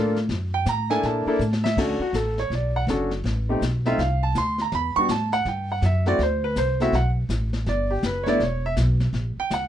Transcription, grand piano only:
0.00 0.15 A#3 medium
0.00 0.15 D4 medium
0.00 0.15 F4 medium
0.00 0.15 A4 medium
0.54 0.67 G5 medium
0.69 0.91 A#5 medium
0.90 1.25 A#3 medium
0.90 1.25 D4 medium
0.90 1.25 E4 medium
0.90 1.25 A4 medium
0.90 1.04 G#5 loud
1.05 1.61 A5 medium
1.27 1.39 A#3 medium
1.27 1.40 D4 medium
1.27 1.40 E4 medium
1.27 1.40 A4 medium
1.64 1.77 E5 medium
1.78 1.99 C#4 medium
1.78 1.99 D4 medium
1.78 1.99 F#4 medium
1.78 1.99 A4 medium
1.78 2.01 D5 medium
2.02 2.15 F#4 medium
2.15 2.38 A4 medium
2.39 2.52 C#5 medium
2.55 2.76 D5 medium
2.76 2.84 F#5 medium
2.89 3.10 C#4 medium
2.89 3.10 D4 medium
2.89 3.10 F#4 medium
2.89 3.10 A4 medium
3.49 3.61 A3 medium
3.49 3.61 C4 medium
3.49 3.61 D#4 soft
3.49 3.62 G4 medium
3.86 3.98 A3 medium
3.86 3.98 C4 medium
3.86 3.98 D#4 medium
3.86 3.99 F4 medium
3.86 3.99 E5 medium
3.99 4.22 F5 medium
4.23 4.36 A5 medium
4.38 4.60 C6 loud
4.62 4.73 A#5 medium
4.75 4.96 B5 medium
4.96 5.09 G3 medium
4.96 5.09 B3 medium
4.96 5.09 D4 medium
4.96 5.09 F#4 medium
4.96 5.09 C#6 loud
5.11 5.33 A5 medium
5.33 5.46 F#5 loud
5.48 5.70 G5 medium
5.72 5.84 F#5 medium
5.85 6.07 E5 medium
6.07 6.19 A3 medium
6.07 6.19 C4 medium
6.07 6.19 E4 medium
6.07 6.19 F#4 medium
6.07 6.20 D5 loud
6.23 6.44 C5 medium
6.44 6.57 B4 medium
6.58 6.80 C5 medium
6.81 6.92 A3 medium
6.81 6.93 C4 medium
6.81 6.93 E4 medium
6.81 6.93 F#4 medium
6.81 6.94 E5 medium
6.95 7.09 F#5 medium
7.69 7.91 D5 medium
7.91 8.04 G4 medium
8.06 8.28 B4 medium
8.24 8.39 A3 medium
8.24 8.39 B3 medium
8.24 8.39 D4 medium
8.24 8.26 C#5 medium
8.28 8.40 E4 medium
8.28 8.41 D5 loud
8.44 8.65 C#5 medium
8.66 8.73 E5 medium
9.40 9.52 G5 loud
9.54 9.68 F#5 medium

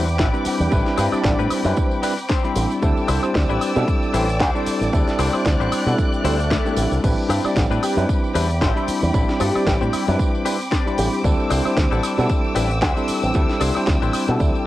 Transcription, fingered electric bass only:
0.00 0.21 E2 medium
0.19 0.28 A1 medium
0.46 muted fingered electric bass stroke soft
0.60 0.67 E2 loud
0.72 0.81 A1 loud
0.98 1.07 G2 medium
1.13 muted fingered electric bass stroke soft
1.25 1.33 A1 loud
1.39 1.46 A2 medium
1.51 muted fingered electric bass stroke soft
1.65 1.72 F#2 loud
2.56 2.65 A1 loud
2.83 2.91 D2 loud
3.09 3.17 C2 medium
3.35 3.44 D2 loud
3.49 3.57 A1 medium
3.76 3.83 B2 loud
4.14 4.41 A1 medium
4.41 4.49 D2 medium
4.67 muted fingered electric bass stroke soft
4.81 4.88 A1 loud
4.93 5.02 D2 loud
5.19 5.28 C2 medium
5.46 5.55 D2 loud
5.60 5.67 A1 medium
5.72 muted fingered electric bass stroke soft
5.86 5.93 B2 loud
6.24 6.56 D2 loud
6.77 6.86 A1 loud
6.92 6.99 C2 medium
7.04 7.12 A1 loud
7.29 7.38 G2 medium
7.44 muted fingered electric bass stroke soft
7.56 7.65 A1 loud
7.70 7.77 A2 medium
7.97 8.04 F#2 loud
8.35 8.63 E2 medium
8.62 8.70 A1 medium
8.88 muted fingered electric bass stroke soft
9.03 9.10 E2 loud
9.14 9.23 A1 loud
9.41 9.49 G2 medium
9.55 muted fingered electric bass stroke soft
9.66 9.75 A1 loud
9.82 9.89 A2 medium
9.94 muted fingered electric bass stroke soft
10.08 10.15 F#2 loud
10.99 11.07 A1 loud
11.24 11.33 D2 loud
11.51 11.60 C2 medium
11.77 11.86 D2 loud
11.92 11.99 A1 medium
12.18 12.25 B2 loud
12.56 12.82 A1 loud
12.82 12.91 D2 medium
13.09 muted fingered electric bass stroke soft
13.23 13.30 A1 loud
13.35 13.44 D2 loud
13.61 13.70 C2 loud
13.87 13.96 D2 loud
14.02 14.09 A1 medium
14.28 14.36 B2 loud
14.40 14.49 D2 loud

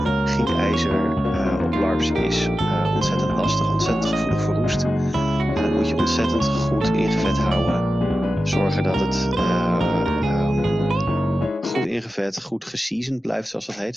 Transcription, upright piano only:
0.05 0.70 C#3 medium
0.05 0.32 A#3 medium
0.05 0.32 C#4 medium
0.05 0.32 F#4 medium
0.05 0.32 C#5 medium
0.39 0.53 A#3 medium
0.39 0.53 C#4 medium
0.39 0.53 F#4 medium
0.39 0.53 G#4 medium
0.61 0.83 A#3 medium
0.61 0.83 C#4 medium
0.61 0.83 F#4 medium
0.61 0.84 C5 medium
0.90 1.17 A#3 medium
0.90 1.17 C#4 medium
0.90 1.18 F#4 medium
0.90 1.18 E5 medium
1.24 1.38 A#3 medium
1.24 1.38 C#4 medium
1.24 1.38 F#4 medium
1.24 1.38 C#5 medium
1.45 1.67 A#3 medium
1.45 1.67 C#4 medium
1.45 1.68 F#4 medium
1.45 1.68 C5 medium
1.74 2.39 D#3 medium
1.74 2.02 G3 medium
1.74 2.02 A#3 medium
1.74 2.02 D#4 medium
1.74 2.02 A#4 medium
2.09 2.23 G3 medium
2.09 2.23 A#3 medium
2.09 2.23 D#4 medium
2.09 2.23 A#4 medium
2.31 2.53 G3 medium
2.31 2.53 A#3 medium
2.31 2.53 D#4 medium
2.31 2.53 A4 medium
2.61 3.25 G#2 medium
2.61 2.87 G#3 medium
2.61 2.87 C4 medium
2.61 2.88 F#4 medium
2.61 2.88 A4 medium
2.95 3.08 G#3 medium
2.95 3.08 C4 medium
2.95 3.09 F#4 medium
2.95 3.09 C5 medium
3.16 3.38 G#3 medium
3.16 3.38 C4 medium
3.16 3.38 F#4 medium
3.16 3.38 C5 medium
3.45 4.10 G#2 medium
3.45 3.72 G#3 medium
3.45 3.72 C#4 medium
3.45 3.72 E4 medium
3.45 3.73 C#5 medium
3.79 3.93 G#3 medium
3.79 3.93 C#4 medium
3.79 3.93 E4 medium
3.79 3.93 F#4 medium
4.00 4.22 G#3 medium
4.00 4.23 C#4 medium
4.00 4.23 E4 medium
4.00 4.23 C#5 medium
4.29 4.94 G#2 medium
4.29 4.57 G#3 medium
4.29 4.57 D#4 medium
4.29 4.57 F#4 medium
4.29 4.57 C5 medium
4.64 4.77 G#3 medium
4.64 4.78 D#4 medium
4.64 4.78 F#4 medium
4.64 4.78 D#5 medium
4.84 5.07 G#3 medium
4.84 5.07 D#4 medium
4.84 5.07 F#4 medium
4.84 5.07 G#4 medium
5.14 5.78 C#3 medium
5.14 5.41 G#3 medium
5.14 5.41 C#4 medium
5.14 5.41 E4 medium
5.14 5.41 C#5 medium
5.48 5.62 G#3 medium
5.48 5.62 C#4 medium
5.48 5.62 E4 medium
5.48 5.62 C#5 medium
5.71 5.92 G#3 medium
5.71 5.93 C#4 medium
5.71 5.93 E4 medium
5.71 5.93 C#5 medium
6.00 6.27 G#3 medium
6.00 6.27 C#4 medium
6.00 6.27 E4 medium
6.00 6.27 F#4 medium
6.34 6.47 G#3 medium
6.34 6.48 C#4 medium
6.34 6.48 E4 medium
6.34 6.48 C#5 medium
6.55 6.77 G#3 medium
6.55 6.77 C#4 medium
6.55 6.77 E4 medium
6.55 6.77 C#5 medium
6.83 7.48 A2 medium
6.83 7.11 A3 medium
6.83 7.11 C#4 medium
6.83 7.11 E4 medium
6.83 7.11 C#5 medium
7.17 7.31 A3 medium
7.17 7.31 C#4 medium
7.17 7.31 E4 medium
7.17 7.32 C5 medium
7.38 7.61 A3 medium
7.38 7.61 C#4 medium
7.38 7.61 E4 medium
7.38 7.61 C#5 medium
7.68 8.33 A#2 medium
7.68 7.95 G#3 medium
7.68 7.95 B3 medium
7.68 7.95 D4 medium
7.68 7.96 A#4 medium
8.01 8.15 G#3 medium
8.01 8.16 B3 medium
8.01 8.16 D4 medium
8.01 8.16 G4 medium
8.22 8.45 G#3 medium
8.22 8.46 B3 medium
8.22 8.46 D4 medium
8.22 8.46 B4 medium
8.53 9.18 G2 medium
8.53 8.80 G3 medium
8.53 8.80 A#3 medium
8.53 8.80 D#4 medium
8.53 8.80 A#4 medium
8.88 9.01 G3 medium
8.88 9.01 A#3 medium
8.88 9.01 D#4 medium
8.88 9.02 A#4 medium
9.08 9.31 G3 medium
9.08 9.31 A#3 medium
9.08 9.31 D#4 medium
9.08 9.31 A#4 medium
9.37 9.65 G3 medium
9.37 9.65 A#3 medium
9.37 9.65 D#4 medium
9.37 9.65 A4 medium
9.72 9.86 G3 medium
9.72 9.86 A#3 medium
9.72 9.86 D#4 medium
9.72 9.86 A#4 medium
9.92 10.15 G3 medium
9.92 10.15 A#3 medium
9.92 10.15 D#4 medium
9.92 10.15 A#4 medium
10.23 10.87 C#3 medium
10.23 10.50 G#3 medium
10.23 10.50 C#4 medium
10.23 10.50 F4 medium
10.23 10.50 B4 medium
10.58 10.71 G#3 medium
10.58 10.71 C#4 medium
10.58 10.71 F4 medium
10.58 10.71 B4 medium
10.78 11.00 G#3 medium
10.78 11.00 C#4 medium
10.78 11.01 F4 medium
10.78 11.01 B4 medium
11.07 11.34 G#3 medium
11.07 11.34 D#4 medium
11.07 11.35 E4 medium
11.07 11.35 A#4 medium
11.41 11.55 G#3 medium
11.41 11.55 D#4 medium
11.41 11.55 E4 medium
11.41 11.55 C#5 medium
11.63 11.85 G#3 medium
11.63 11.85 D#4 medium
11.63 11.85 E4 medium
11.63 11.85 A#4 medium

